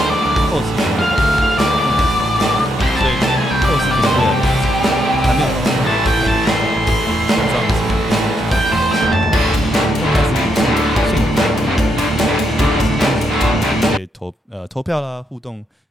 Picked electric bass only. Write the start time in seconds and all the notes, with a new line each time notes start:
Already playing: D2
0.25 D2
0.56 A1
0.86 F2
1.18 D2
1.59 D2
1.89 D2
2.19 A1
2.39 A1
2.59 C2
2.81 C2
3.20 C2
3.51 C2
3.82 G1
4.12 E2
4.43 C2
4.83 C2
5.14 C2
5.44 G1
5.75 A#1
5.85 A1
6.46 A1
6.76 A1
7.07 E1
7.38 C2
7.69 A1
8.10 A1
8.40 A1
8.71 E1
9.02 E1
9.33 D1
9.54 D1
9.63 D1
9.73 C2
9.84 D1
10.04 D1
10.24 D1
10.35 C2
10.45 D1
10.55 D1
10.66 D1
10.96 A1
11.06 D1
11.17 D1
11.26 D1
11.36 D1
11.46 D1
11.57 D1
11.67 F1
11.78 D1
11.97 G1
12.08 D1
12.19 D1
12.29 D1
12.39 D1
12.49 D1
12.59 D1
12.80 D1
12.90 D1
13.00 C2
13.10 D1
13.31 D1
13.51 D1
13.62 C2
13.72 D1
13.82 D1
13.92 D1